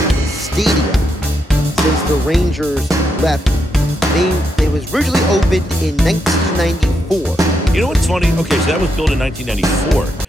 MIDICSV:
0, 0, Header, 1, 3, 480
1, 0, Start_track
1, 0, Key_signature, 1, "minor"
1, 0, Tempo, 560748
1, 86, Time_signature, 4, 2, 24, 8
1, 8771, End_track
2, 0, Start_track
2, 0, Title_t, "FM bass"
2, 0, Program_c, 0, 39
2, 86, Note_on_c, 0, 38, 109
2, 254, Note_off_c, 0, 38, 0
2, 446, Note_on_c, 0, 38, 104
2, 530, Note_off_c, 0, 38, 0
2, 566, Note_on_c, 0, 38, 103
2, 734, Note_off_c, 0, 38, 0
2, 807, Note_on_c, 0, 38, 97
2, 974, Note_off_c, 0, 38, 0
2, 1045, Note_on_c, 0, 38, 111
2, 1213, Note_off_c, 0, 38, 0
2, 1288, Note_on_c, 0, 50, 105
2, 1455, Note_off_c, 0, 50, 0
2, 1525, Note_on_c, 0, 38, 109
2, 1694, Note_off_c, 0, 38, 0
2, 1764, Note_on_c, 0, 36, 98
2, 1933, Note_off_c, 0, 36, 0
2, 2007, Note_on_c, 0, 38, 115
2, 2175, Note_off_c, 0, 38, 0
2, 2366, Note_on_c, 0, 38, 102
2, 2450, Note_off_c, 0, 38, 0
2, 2487, Note_on_c, 0, 38, 94
2, 2655, Note_off_c, 0, 38, 0
2, 2726, Note_on_c, 0, 38, 105
2, 2894, Note_off_c, 0, 38, 0
2, 2966, Note_on_c, 0, 38, 107
2, 3134, Note_off_c, 0, 38, 0
2, 3207, Note_on_c, 0, 50, 101
2, 3374, Note_off_c, 0, 50, 0
2, 3444, Note_on_c, 0, 38, 103
2, 3613, Note_off_c, 0, 38, 0
2, 3685, Note_on_c, 0, 38, 97
2, 3853, Note_off_c, 0, 38, 0
2, 3925, Note_on_c, 0, 40, 107
2, 4093, Note_off_c, 0, 40, 0
2, 4285, Note_on_c, 0, 40, 107
2, 4369, Note_off_c, 0, 40, 0
2, 4405, Note_on_c, 0, 40, 108
2, 4574, Note_off_c, 0, 40, 0
2, 4645, Note_on_c, 0, 40, 96
2, 4814, Note_off_c, 0, 40, 0
2, 4886, Note_on_c, 0, 40, 106
2, 5054, Note_off_c, 0, 40, 0
2, 5126, Note_on_c, 0, 52, 97
2, 5294, Note_off_c, 0, 52, 0
2, 5365, Note_on_c, 0, 40, 101
2, 5533, Note_off_c, 0, 40, 0
2, 5605, Note_on_c, 0, 38, 92
2, 5774, Note_off_c, 0, 38, 0
2, 5845, Note_on_c, 0, 40, 111
2, 6013, Note_off_c, 0, 40, 0
2, 6206, Note_on_c, 0, 40, 91
2, 6290, Note_off_c, 0, 40, 0
2, 6325, Note_on_c, 0, 40, 100
2, 6493, Note_off_c, 0, 40, 0
2, 6565, Note_on_c, 0, 40, 104
2, 6734, Note_off_c, 0, 40, 0
2, 6806, Note_on_c, 0, 40, 110
2, 6974, Note_off_c, 0, 40, 0
2, 7047, Note_on_c, 0, 52, 98
2, 7215, Note_off_c, 0, 52, 0
2, 7285, Note_on_c, 0, 40, 104
2, 7454, Note_off_c, 0, 40, 0
2, 7525, Note_on_c, 0, 30, 102
2, 7693, Note_off_c, 0, 30, 0
2, 7765, Note_on_c, 0, 31, 109
2, 7934, Note_off_c, 0, 31, 0
2, 8125, Note_on_c, 0, 31, 98
2, 8209, Note_off_c, 0, 31, 0
2, 8246, Note_on_c, 0, 31, 102
2, 8414, Note_off_c, 0, 31, 0
2, 8486, Note_on_c, 0, 31, 99
2, 8654, Note_off_c, 0, 31, 0
2, 8726, Note_on_c, 0, 31, 111
2, 8771, Note_off_c, 0, 31, 0
2, 8771, End_track
3, 0, Start_track
3, 0, Title_t, "Drums"
3, 86, Note_on_c, 9, 36, 115
3, 86, Note_on_c, 9, 49, 95
3, 172, Note_off_c, 9, 36, 0
3, 172, Note_off_c, 9, 49, 0
3, 326, Note_on_c, 9, 42, 64
3, 412, Note_off_c, 9, 42, 0
3, 446, Note_on_c, 9, 42, 59
3, 532, Note_off_c, 9, 42, 0
3, 566, Note_on_c, 9, 42, 71
3, 567, Note_on_c, 9, 38, 108
3, 652, Note_off_c, 9, 42, 0
3, 653, Note_off_c, 9, 38, 0
3, 807, Note_on_c, 9, 36, 90
3, 807, Note_on_c, 9, 42, 69
3, 892, Note_off_c, 9, 36, 0
3, 892, Note_off_c, 9, 42, 0
3, 928, Note_on_c, 9, 42, 44
3, 1013, Note_off_c, 9, 42, 0
3, 1050, Note_on_c, 9, 42, 95
3, 1135, Note_off_c, 9, 42, 0
3, 1288, Note_on_c, 9, 36, 84
3, 1289, Note_on_c, 9, 42, 88
3, 1374, Note_off_c, 9, 36, 0
3, 1375, Note_off_c, 9, 42, 0
3, 1408, Note_on_c, 9, 42, 52
3, 1493, Note_off_c, 9, 42, 0
3, 1528, Note_on_c, 9, 38, 119
3, 1528, Note_on_c, 9, 39, 98
3, 1528, Note_on_c, 9, 42, 80
3, 1614, Note_off_c, 9, 38, 0
3, 1614, Note_off_c, 9, 39, 0
3, 1614, Note_off_c, 9, 42, 0
3, 1768, Note_on_c, 9, 42, 73
3, 1854, Note_off_c, 9, 42, 0
3, 1886, Note_on_c, 9, 42, 45
3, 1972, Note_off_c, 9, 42, 0
3, 2007, Note_on_c, 9, 36, 113
3, 2008, Note_on_c, 9, 42, 72
3, 2092, Note_off_c, 9, 36, 0
3, 2093, Note_off_c, 9, 42, 0
3, 2247, Note_on_c, 9, 42, 66
3, 2333, Note_off_c, 9, 42, 0
3, 2367, Note_on_c, 9, 42, 61
3, 2452, Note_off_c, 9, 42, 0
3, 2486, Note_on_c, 9, 42, 71
3, 2487, Note_on_c, 9, 38, 116
3, 2572, Note_off_c, 9, 38, 0
3, 2572, Note_off_c, 9, 42, 0
3, 2726, Note_on_c, 9, 42, 70
3, 2811, Note_off_c, 9, 42, 0
3, 2847, Note_on_c, 9, 42, 44
3, 2932, Note_off_c, 9, 42, 0
3, 2966, Note_on_c, 9, 36, 99
3, 2968, Note_on_c, 9, 42, 93
3, 3051, Note_off_c, 9, 36, 0
3, 3053, Note_off_c, 9, 42, 0
3, 3207, Note_on_c, 9, 36, 83
3, 3207, Note_on_c, 9, 42, 85
3, 3292, Note_off_c, 9, 36, 0
3, 3292, Note_off_c, 9, 42, 0
3, 3326, Note_on_c, 9, 42, 52
3, 3412, Note_off_c, 9, 42, 0
3, 3446, Note_on_c, 9, 38, 122
3, 3446, Note_on_c, 9, 39, 95
3, 3446, Note_on_c, 9, 42, 78
3, 3531, Note_off_c, 9, 38, 0
3, 3531, Note_off_c, 9, 39, 0
3, 3532, Note_off_c, 9, 42, 0
3, 3686, Note_on_c, 9, 42, 70
3, 3771, Note_off_c, 9, 42, 0
3, 3804, Note_on_c, 9, 42, 46
3, 3889, Note_off_c, 9, 42, 0
3, 3924, Note_on_c, 9, 42, 73
3, 3925, Note_on_c, 9, 36, 112
3, 4010, Note_off_c, 9, 42, 0
3, 4011, Note_off_c, 9, 36, 0
3, 4165, Note_on_c, 9, 42, 65
3, 4250, Note_off_c, 9, 42, 0
3, 4285, Note_on_c, 9, 42, 63
3, 4370, Note_off_c, 9, 42, 0
3, 4404, Note_on_c, 9, 42, 73
3, 4405, Note_on_c, 9, 38, 114
3, 4490, Note_off_c, 9, 42, 0
3, 4491, Note_off_c, 9, 38, 0
3, 4644, Note_on_c, 9, 46, 49
3, 4645, Note_on_c, 9, 36, 92
3, 4730, Note_off_c, 9, 36, 0
3, 4730, Note_off_c, 9, 46, 0
3, 4765, Note_on_c, 9, 42, 46
3, 4850, Note_off_c, 9, 42, 0
3, 4887, Note_on_c, 9, 42, 92
3, 4972, Note_off_c, 9, 42, 0
3, 5125, Note_on_c, 9, 42, 85
3, 5126, Note_on_c, 9, 36, 83
3, 5211, Note_off_c, 9, 36, 0
3, 5211, Note_off_c, 9, 42, 0
3, 5245, Note_on_c, 9, 42, 53
3, 5330, Note_off_c, 9, 42, 0
3, 5365, Note_on_c, 9, 38, 119
3, 5365, Note_on_c, 9, 39, 97
3, 5365, Note_on_c, 9, 42, 76
3, 5451, Note_off_c, 9, 38, 0
3, 5451, Note_off_c, 9, 39, 0
3, 5451, Note_off_c, 9, 42, 0
3, 5605, Note_on_c, 9, 42, 72
3, 5691, Note_off_c, 9, 42, 0
3, 5723, Note_on_c, 9, 42, 47
3, 5809, Note_off_c, 9, 42, 0
3, 5845, Note_on_c, 9, 36, 113
3, 5845, Note_on_c, 9, 42, 76
3, 5931, Note_off_c, 9, 36, 0
3, 5931, Note_off_c, 9, 42, 0
3, 6085, Note_on_c, 9, 42, 64
3, 6171, Note_off_c, 9, 42, 0
3, 6205, Note_on_c, 9, 42, 58
3, 6290, Note_off_c, 9, 42, 0
3, 6325, Note_on_c, 9, 42, 73
3, 6326, Note_on_c, 9, 38, 112
3, 6410, Note_off_c, 9, 42, 0
3, 6411, Note_off_c, 9, 38, 0
3, 6565, Note_on_c, 9, 36, 93
3, 6565, Note_on_c, 9, 42, 66
3, 6651, Note_off_c, 9, 36, 0
3, 6651, Note_off_c, 9, 42, 0
3, 6686, Note_on_c, 9, 42, 45
3, 6772, Note_off_c, 9, 42, 0
3, 6806, Note_on_c, 9, 36, 98
3, 6808, Note_on_c, 9, 42, 91
3, 6891, Note_off_c, 9, 36, 0
3, 6894, Note_off_c, 9, 42, 0
3, 7047, Note_on_c, 9, 36, 81
3, 7048, Note_on_c, 9, 42, 86
3, 7132, Note_off_c, 9, 36, 0
3, 7133, Note_off_c, 9, 42, 0
3, 7167, Note_on_c, 9, 42, 53
3, 7252, Note_off_c, 9, 42, 0
3, 7286, Note_on_c, 9, 38, 116
3, 7286, Note_on_c, 9, 39, 95
3, 7286, Note_on_c, 9, 42, 78
3, 7372, Note_off_c, 9, 38, 0
3, 7372, Note_off_c, 9, 39, 0
3, 7372, Note_off_c, 9, 42, 0
3, 7526, Note_on_c, 9, 46, 73
3, 7611, Note_off_c, 9, 46, 0
3, 7643, Note_on_c, 9, 42, 45
3, 7729, Note_off_c, 9, 42, 0
3, 7764, Note_on_c, 9, 42, 73
3, 7765, Note_on_c, 9, 36, 114
3, 7850, Note_off_c, 9, 42, 0
3, 7851, Note_off_c, 9, 36, 0
3, 8005, Note_on_c, 9, 42, 63
3, 8091, Note_off_c, 9, 42, 0
3, 8125, Note_on_c, 9, 42, 60
3, 8211, Note_off_c, 9, 42, 0
3, 8245, Note_on_c, 9, 42, 72
3, 8246, Note_on_c, 9, 38, 112
3, 8331, Note_off_c, 9, 42, 0
3, 8332, Note_off_c, 9, 38, 0
3, 8485, Note_on_c, 9, 42, 69
3, 8486, Note_on_c, 9, 36, 94
3, 8571, Note_off_c, 9, 42, 0
3, 8572, Note_off_c, 9, 36, 0
3, 8607, Note_on_c, 9, 42, 45
3, 8692, Note_off_c, 9, 42, 0
3, 8729, Note_on_c, 9, 42, 90
3, 8771, Note_off_c, 9, 42, 0
3, 8771, End_track
0, 0, End_of_file